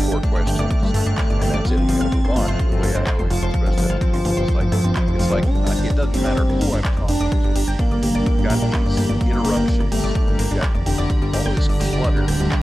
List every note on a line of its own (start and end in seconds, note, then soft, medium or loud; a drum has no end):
0.00 0.14 D4 loud
0.00 1.61 D4 medium
0.00 1.61 G4 medium
0.00 5.39 A4 medium
0.00 1.61 G5 medium
0.12 0.20 G1 medium
0.12 0.15 G5 medium
0.12 0.15 G6 medium
0.12 closed hi-hat soft
0.23 1.67 A3 loud
0.23 0.31 D4 loud
0.23 0.31 D5 medium
0.23 kick loud
0.23 closed hi-hat soft
0.35 0.43 G1 medium
0.35 0.38 D5 medium
0.35 0.38 D6 medium
0.35 closed hi-hat soft
0.47 0.55 G1 loud
0.47 1.27 D3 medium
0.47 1.27 A3 medium
0.47 1.27 D4 medium
0.47 0.55 G4 medium
0.47 0.55 G5 medium
0.47 mid tom medium
0.47 open hi-hat loud
0.59 0.67 G1 medium
0.59 0.62 D5 loud
0.59 0.62 D6 medium
0.59 cross-stick medium
0.59 closed hi-hat soft
0.71 0.78 D5 medium
0.71 0.78 D6 medium
0.71 kick loud
0.71 closed hi-hat soft
0.83 0.91 G2 medium
0.83 0.88 A3 medium
0.83 0.88 A4 medium
0.83 closed hi-hat soft
0.94 1.03 G1 loud
0.94 0.97 A3 loud
0.94 0.97 A4 medium
0.94 open hi-hat loud
1.06 1.14 G1 medium
1.06 1.11 D4 loud
1.06 1.11 D5 medium
1.06 closed hi-hat soft
1.18 1.21 D5 loud
1.18 1.21 D6 medium
1.18 kick loud
1.18 clap loud
1.18 closed hi-hat soft
1.30 1.38 G1 medium
1.30 1.50 D3 loud
1.30 1.50 A3 medium
1.30 1.50 D4 loud
1.30 1.33 D5 medium
1.30 1.33 D6 medium
1.30 closed hi-hat soft
1.41 1.50 G1 loud
1.41 1.49 G4 medium
1.41 1.49 G5 medium
1.41 cross-stick medium
1.41 mid tom medium
1.41 open hi-hat loud
1.53 1.61 G1 medium
1.53 1.57 D5 loud
1.53 1.57 D6 medium
1.53 closed hi-hat soft
1.53 mid tom medium
1.65 1.70 F3 medium
1.65 2.37 C4 loud
1.65 1.70 F4 medium
1.65 5.39 F4 medium
1.65 5.39 C5 medium
1.65 3.52 A5 medium
1.65 kick loud
1.65 closed hi-hat soft
1.77 1.85 G1 medium
1.77 1.82 F3 loud
1.77 1.82 F4 medium
1.77 closed hi-hat soft
1.89 1.97 G1 loud
1.89 1.92 F3 loud
1.89 1.92 F4 medium
1.89 open hi-hat loud
2.01 2.09 G1 medium
2.01 2.04 F5 medium
2.01 2.04 F6 medium
2.01 closed hi-hat soft
2.12 2.20 C4 loud
2.12 2.20 C5 medium
2.12 kick loud
2.12 closed hi-hat soft
2.24 2.32 G1 medium
2.24 2.27 C5 medium
2.24 2.27 C6 medium
2.24 cross-stick medium
2.24 closed hi-hat soft
2.36 2.44 G1 loud
2.36 2.69 F3 medium
2.36 2.79 A3 medium
2.36 2.69 C4 medium
2.36 2.69 F4 medium
2.36 2.44 F4 medium
2.36 2.44 F5 medium
2.36 mid tom medium
2.36 open hi-hat loud
2.48 2.56 G1 medium
2.48 2.51 C5 loud
2.48 2.51 C6 medium
2.48 closed hi-hat soft
2.59 2.67 C5 medium
2.59 2.67 C6 medium
2.59 kick loud
2.59 closed hi-hat soft
2.72 2.80 G1 medium
2.72 2.84 F3 medium
2.72 2.77 A3 medium
2.72 2.84 C4 medium
2.72 2.84 F4 medium
2.72 2.77 A4 medium
2.72 closed hi-hat soft
2.83 2.91 G1 loud
2.83 2.86 A3 loud
2.83 2.86 A4 medium
2.83 open hi-hat loud
2.95 3.03 G1 medium
2.95 3.00 C4 loud
2.95 3.00 C5 medium
2.95 closed hi-hat soft
3.07 3.10 C5 loud
3.07 3.10 C6 medium
3.07 kick loud
3.07 cross-stick medium
3.07 clap loud
3.07 closed hi-hat soft
3.19 3.27 F1 medium
3.19 3.22 C5 medium
3.19 3.22 C6 medium
3.19 closed hi-hat soft
3.19 mid tom medium
3.30 3.39 F1 loud
3.30 3.92 F3 loud
3.30 3.38 F4 medium
3.30 3.38 F5 medium
3.30 open hi-hat loud
3.42 3.50 F1 medium
3.42 3.46 C5 loud
3.42 3.46 C6 medium
3.42 closed hi-hat soft
3.54 3.59 F3 medium
3.54 3.59 F4 medium
3.54 5.41 G5 medium
3.54 kick loud
3.54 closed hi-hat soft
3.66 3.74 G1 medium
3.66 3.71 F3 loud
3.66 3.71 F4 medium
3.66 closed hi-hat soft
3.78 3.86 G1 loud
3.78 3.81 F3 loud
3.78 3.81 F4 medium
3.78 open hi-hat loud
3.90 3.98 G1 medium
3.90 3.93 F5 medium
3.90 3.93 F6 medium
3.90 cross-stick soft
3.90 closed hi-hat soft
4.01 5.44 F3 loud
4.01 4.09 C4 loud
4.01 4.09 C5 medium
4.01 kick loud
4.01 closed hi-hat soft
4.13 4.21 G1 medium
4.13 4.16 C5 medium
4.13 4.16 C6 medium
4.13 open hi-hat medium
4.25 4.33 G1 loud
4.25 4.33 F4 medium
4.25 4.33 F5 medium
4.25 mid tom medium
4.25 open hi-hat loud
4.37 4.45 G1 medium
4.37 4.40 C5 loud
4.37 4.40 C6 medium
4.37 closed hi-hat soft
4.48 4.56 C5 medium
4.48 4.56 C6 medium
4.48 kick loud
4.48 closed hi-hat soft
4.60 4.68 G1 medium
4.60 4.66 A3 medium
4.60 4.66 A4 medium
4.60 closed hi-hat soft
4.72 4.80 G1 loud
4.72 4.75 A3 loud
4.72 4.75 A4 medium
4.72 cross-stick medium
4.72 open hi-hat loud
4.84 4.92 G1 medium
4.84 4.89 C4 loud
4.84 4.89 C5 medium
4.84 closed hi-hat soft
4.96 4.99 C5 loud
4.96 4.99 C6 medium
4.96 kick loud
4.96 clap loud
4.96 closed hi-hat soft
5.08 5.16 F1 medium
5.08 5.28 F3 medium
5.08 5.28 C4 medium
5.08 5.28 F4 loud
5.08 5.11 C5 medium
5.08 5.11 C6 medium
5.08 closed hi-hat soft
5.19 5.28 F1 loud
5.19 5.27 F4 medium
5.19 5.27 F5 medium
5.19 mid tom medium
5.19 open hi-hat loud
5.31 5.39 F1 loud
5.31 5.34 C5 loud
5.31 5.34 C6 medium
5.31 closed hi-hat soft
5.31 mid tom medium
5.43 5.48 G3 medium
5.43 6.05 D4 loud
5.43 12.62 G4 medium
5.43 5.48 G4 medium
5.43 12.62 D5 medium
5.43 12.62 A#5 medium
5.43 kick loud
5.43 closed hi-hat soft
5.43 ride medium
5.55 5.63 G1 medium
5.55 5.60 G3 loud
5.55 5.60 G4 medium
5.55 closed hi-hat soft
5.66 5.75 G1 loud
5.66 5.70 G3 loud
5.66 5.70 G4 medium
5.66 cross-stick medium
5.66 open hi-hat loud
5.66 ride medium
5.79 5.87 G1 medium
5.79 5.82 G5 medium
5.79 5.82 G6 medium
5.79 closed hi-hat soft
5.90 5.98 D4 loud
5.90 5.98 D5 medium
5.90 kick loud
5.90 closed hi-hat soft
5.90 ride medium
6.02 6.10 G1 medium
6.02 6.05 D5 medium
6.02 6.05 D6 medium
6.02 closed hi-hat soft
6.14 6.22 G1 loud
6.14 6.47 G3 medium
6.14 6.57 C4 medium
6.14 6.47 D4 medium
6.14 6.47 G4 medium
6.14 6.22 G4 medium
6.14 6.22 G5 medium
6.14 mid tom medium
6.14 open hi-hat loud
6.14 ride medium
6.26 6.34 G1 medium
6.26 6.29 D5 loud
6.26 6.29 D6 medium
6.26 closed hi-hat soft
6.37 6.45 D5 medium
6.37 6.45 D6 medium
6.37 kick loud
6.37 closed hi-hat soft
6.37 ride medium
6.49 6.57 G1 medium
6.49 6.62 G3 medium
6.49 6.55 A#3 medium
6.49 6.62 D4 medium
6.49 6.62 G4 medium
6.49 6.55 A#4 medium
6.49 cross-stick soft
6.49 closed hi-hat soft
6.61 6.69 G1 loud
6.61 6.64 A#3 loud
6.61 6.64 A#4 medium
6.61 open hi-hat loud
6.61 ride medium
6.73 6.81 G1 medium
6.73 6.78 D4 loud
6.73 6.78 D5 medium
6.73 closed hi-hat soft
6.85 6.88 D5 loud
6.85 6.88 D6 medium
6.85 kick loud
6.85 clap loud
6.85 closed hi-hat soft
6.85 ride medium
6.97 7.05 F1 medium
6.97 7.00 D5 medium
6.97 7.00 D6 medium
6.97 closed hi-hat soft
6.97 mid tom medium
7.08 7.17 F1 loud
7.08 7.70 D4 loud
7.08 7.70 D4 medium
7.08 7.16 G4 medium
7.08 7.16 G5 medium
7.08 open hi-hat loud
7.08 ride medium
7.20 7.28 F1 medium
7.20 7.24 D5 loud
7.20 7.24 D6 medium
7.20 closed hi-hat soft
7.32 7.37 G3 medium
7.32 7.37 G4 medium
7.32 kick loud
7.32 cross-stick medium
7.32 closed hi-hat soft
7.32 ride soft
7.44 7.52 G1 medium
7.44 7.49 G3 loud
7.44 7.49 G4 medium
7.44 closed hi-hat soft
7.56 7.64 G1 loud
7.56 7.59 G3 loud
7.56 7.59 G4 medium
7.56 open hi-hat loud
7.56 ride medium
7.68 7.76 G1 medium
7.68 7.71 G5 medium
7.68 7.71 G6 medium
7.68 closed hi-hat soft
7.79 9.12 A#3 loud
7.79 7.87 D4 loud
7.79 7.87 D5 medium
7.79 kick loud
7.79 closed hi-hat soft
7.79 ride medium
7.91 7.99 G1 medium
7.91 7.94 D5 medium
7.91 7.94 D6 medium
7.91 closed hi-hat soft
8.03 8.11 G1 loud
8.03 8.83 G3 medium
8.03 8.83 D4 medium
8.03 8.83 G4 medium
8.03 8.11 G4 medium
8.03 8.11 G5 medium
8.03 mid tom medium
8.03 open hi-hat loud
8.03 ride medium
8.15 8.23 G1 medium
8.15 8.18 D5 loud
8.15 8.18 D6 medium
8.15 cross-stick medium
8.26 8.34 D5 medium
8.26 8.34 D6 medium
8.26 kick loud
8.26 closed hi-hat soft
8.26 ride medium
8.39 8.46 G2 medium
8.39 8.44 A#3 medium
8.39 8.44 A#4 medium
8.39 closed hi-hat soft
8.50 8.58 A#1 loud
8.50 8.53 A#3 loud
8.50 8.53 A#4 medium
8.50 open hi-hat loud
8.50 ride medium
8.62 8.70 A#1 medium
8.62 8.67 D4 loud
8.62 8.67 D5 medium
8.62 closed hi-hat soft
8.74 8.77 D5 loud
8.74 8.77 D6 medium
8.74 kick loud
8.74 clap loud
8.74 closed hi-hat soft
8.74 ride medium
8.86 8.94 G1 medium
8.86 9.06 G3 medium
8.86 9.06 D4 medium
8.86 9.06 G4 loud
8.86 8.89 D5 medium
8.86 8.89 D6 medium
8.86 closed hi-hat soft
8.97 9.06 G1 loud
8.97 9.05 G4 medium
8.97 9.05 G5 medium
8.97 cross-stick medium
8.97 mid tom medium
8.97 open hi-hat loud
8.97 ride medium
9.09 9.17 G1 medium
9.09 9.12 D5 loud
9.09 9.12 D6 medium
9.09 closed hi-hat soft
9.09 mid tom medium
9.21 9.26 G3 medium
9.21 9.83 A#3 loud
9.21 9.26 G4 medium
9.21 kick loud
9.21 closed hi-hat soft
9.21 ride soft
9.33 9.41 G1 medium
9.33 9.38 G3 loud
9.33 9.38 G4 medium
9.33 closed hi-hat soft
9.44 9.53 G1 medium
9.44 9.48 G3 loud
9.44 9.48 G4 medium
9.44 open hi-hat loud
9.44 ride medium
9.57 9.65 G1 medium
9.57 9.60 G5 medium
9.57 9.60 G6 medium
9.57 closed hi-hat soft
9.68 9.76 D4 loud
9.68 9.76 D5 medium
9.68 kick loud
9.68 closed hi-hat soft
9.68 ride soft
9.80 9.88 G1 medium
9.80 9.83 D5 medium
9.80 9.83 D6 medium
9.80 cross-stick medium
9.80 closed hi-hat soft
9.92 10.00 G1 loud
9.92 10.25 G3 medium
9.92 10.35 A3 medium
9.92 10.36 A3 medium
9.92 10.25 D4 medium
9.92 10.00 G4 medium
9.92 10.25 G4 medium
9.92 10.00 G5 medium
9.92 mid tom medium
9.92 open hi-hat loud
9.92 ride medium
10.04 10.12 G1 medium
10.04 10.07 D5 loud
10.04 10.07 D6 medium
10.04 closed hi-hat soft
10.15 10.23 D5 medium
10.15 10.23 D6 medium
10.15 kick loud
10.15 closed hi-hat soft
10.15 ride medium
10.27 10.36 G1 medium
10.27 10.40 G3 medium
10.27 10.32 A#3 medium
10.27 10.40 D4 medium
10.27 10.40 G4 medium
10.27 10.32 A#4 medium
10.27 closed hi-hat soft
10.39 10.47 G1 loud
10.39 10.42 A#3 loud
10.39 10.42 A#4 medium
10.39 open hi-hat loud
10.39 ride medium
10.51 10.59 G1 medium
10.51 10.56 D4 loud
10.51 10.56 D5 medium
10.51 closed hi-hat soft
10.62 10.66 D5 loud
10.62 10.66 D6 medium
10.62 kick loud
10.62 cross-stick medium
10.62 clap loud
10.62 closed hi-hat soft
10.75 10.83 F1 medium
10.75 10.78 D5 medium
10.75 10.78 D6 medium
10.75 closed hi-hat soft
10.75 mid tom medium
10.86 10.95 F1 loud
10.86 11.48 D3 medium
10.86 11.48 D3 loud
10.86 10.94 G4 medium
10.86 10.94 G5 medium
10.86 open hi-hat loud
10.86 ride medium
10.98 11.06 F1 medium
10.98 11.01 D5 loud
10.98 11.01 D6 medium
10.98 closed hi-hat soft
11.10 11.15 G3 medium
11.10 11.15 G4 medium
11.10 kick loud
11.10 closed hi-hat soft
11.10 ride soft
11.22 11.30 G1 medium
11.22 11.27 G3 loud
11.22 11.27 G4 medium
11.22 closed hi-hat soft
11.33 11.42 G1 loud
11.33 11.37 G3 loud
11.33 11.37 G4 medium
11.33 open hi-hat loud
11.33 ride medium
11.46 11.54 G1 medium
11.46 11.49 G5 medium
11.46 11.49 G6 medium
11.46 cross-stick medium
11.46 closed hi-hat soft
11.57 12.62 D3 loud
11.57 11.65 D4 loud
11.57 11.65 D5 medium
11.57 kick loud
11.57 closed hi-hat soft
11.57 ride medium
11.69 11.77 G1 medium
11.69 11.72 D5 medium
11.69 11.72 D6 medium
11.69 open hi-hat medium
11.81 11.89 G1 loud
11.81 12.38 G3 medium
11.81 12.38 D4 medium
11.81 12.38 G4 medium
11.81 11.89 G4 medium
11.81 11.89 G5 medium
11.81 mid tom medium
11.81 open hi-hat loud
11.81 ride medium
11.93 12.01 G1 medium
11.93 11.96 D5 loud
11.93 11.96 D6 medium
11.93 closed hi-hat soft
12.04 12.12 D5 medium
12.04 12.12 D6 medium
12.04 kick loud
12.04 closed hi-hat soft
12.04 ride medium
12.16 12.24 G2 medium
12.16 12.22 A#3 medium
12.16 12.22 A#4 medium
12.16 closed hi-hat soft
12.28 12.36 D1 loud
12.28 12.33 G5 medium
12.28 12.33 G6 medium
12.28 cross-stick medium
12.28 open hi-hat loud
12.28 ride medium
12.40 12.48 D1 medium
12.40 12.62 G3 medium
12.40 12.43 G3 medium
12.40 12.62 D4 medium
12.40 12.62 G4 loud
12.40 12.43 G4 medium
12.40 closed hi-hat soft
12.52 12.57 D4 loud
12.52 12.57 D5 medium
12.52 kick loud
12.52 clap loud
12.52 closed hi-hat soft
12.52 ride medium